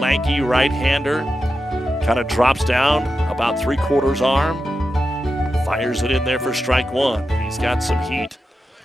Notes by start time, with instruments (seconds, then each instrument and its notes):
Already playing: nylon-string guitar D3 G3 B3 D4, quena D5
0.10 charango B4 D5 B5, quena E5, bombo low
0.24 nylon-string guitar D3, charango A4 D5 F#5, quena G5, bombo low
0.30 quena F#5
0.53 nylon-string guitar A3 D4 F#4, charango A4 D5 F#5, quena G#5, bombo low
0.66 charango D5 F#5, quena A5, bombo low
0.83 nylon-string guitar A2, charango A4 D5 F#5, bombo low
1.12 nylon-string guitar A3 D4 F#4, charango A4 D5 F#5, quena A5
1.27 charango D5 F#5, bombo low
1.41 nylon-string guitar A2, charango A4 D5 F#5, quena F#5, bombo low
1.50 quena A5
1.57 quena F#5
1.70 nylon-string guitar A3 D4 F#4, charango A4 D5 F#5, bombo low
1.85 charango D5 F#5, quena E5, bombo low
2.00 nylon-string guitar A2, charango A4 D5 F#5, quena D5, bombo low
2.29 nylon-string guitar A3 D4 F#4, charango A4 D5 F#5, bombo rim, bombo low
2.44 charango D5 F#5, bombo low
2.59 nylon-string guitar A2, charango E4 A4 C#5 E5 A5, quena A5, bombo low
2.88 nylon-string guitar A3 C#4 E4, charango E4 A4 E5 A5, quena F#5, bombo low
3.03 charango E4 A4 A5, bombo low
3.18 nylon-string guitar E2, charango E4 A4 C#5 E5 A5, bombo low
3.46 nylon-string guitar A3 C#4 E4, charango E4 A4 E5 A5, quena E5
3.62 charango E4 A4 A5, bombo low
3.76 nylon-string guitar G2, charango G4 B4 D5 G5 B5, quena D5, bombo low
4.05 nylon-string guitar G3 B3 D4, charango B4 D5 G5 B5, bombo low
4.21 charango B4 D5 B5
4.35 nylon-string guitar D3, charango G4 B4 D5 G5 B5, bombo low
4.64 nylon-string guitar G3 B3 D4, charango B4 D5 G5 B5
4.80 charango B4 D5 B5, bombo low
4.94 nylon-string guitar D3, charango A4 D5 F#5, quena A5, bombo low
5.23 nylon-string guitar A3 D4 F#4, charango A4 D5 F#5, quena F#5, bombo low
5.39 charango D5 F#5, bombo low
5.53 nylon-string guitar A2, charango A4 D5 F#5, bombo low
5.70 quena E5
5.82 nylon-string guitar A3 D4 F#4, charango A4 D5 F#5, quena E5
5.90 quena D5
5.97 charango D5 F#5, bombo low
6.12 nylon-string guitar B2, charango B4 D5 F#5, bombo low
6.40 nylon-string guitar B3 D4 F#4, charango B4 D5 F#5
6.56 charango D5 F#5
6.71 nylon-string guitar F#2, charango B4 D5 F#5, bombo low
6.99 nylon-string guitar B3 D4 F#4, charango B4 D5 F#5
7.15 charango D5 F#5, bombo low
7.29 nylon-string guitar A2, charango E4 A4 C#5 E5 A5, quena A5, bombo low
7.58 nylon-string guitar A3 C#4 E4, charango E4 A4 E5 A5, quena F#5, bombo low
7.73 charango E4 A4 A5, bombo low
7.87 nylon-string guitar E2, charango E4 A4 C#5 E5 A5, bombo low
8.17 nylon-string guitar A3 C#4 E4, charango E4 A4 E5 A5, quena F#5
8.22 quena E5